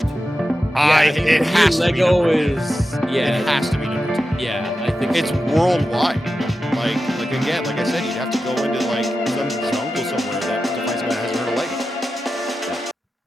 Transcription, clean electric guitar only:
X:1
M:4/4
L:1/16
Q:"Swing 16ths" 1/4=130
K:Dm
V:1 name="Clean electric guitar" clef=bass
D, A, D, F,2 A, z6 z A, z2 | C, D, z4 F, A, z D, F,2 C, C D, F, | D, A, D, F,2 A, z6 z A, z2 | C, D, z4 F, A, z D, C, D, D F, C C, |
D, A, D, F,2 A, z6 z A, z2 | C, D, z4 F, A, z D, F,2 C, C D, F, | D, A, D, F,2 A, z6 z A, z2 |]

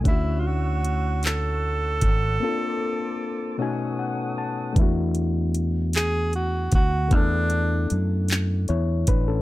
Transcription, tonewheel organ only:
X:1
M:6/8
L:1/8
Q:3/8=51
K:Emix
V:1 name="Tonewheel organ"
[cfe']6 | [_B,=cad']3 [=B,A^cf^d']3 | z6 | z6 |]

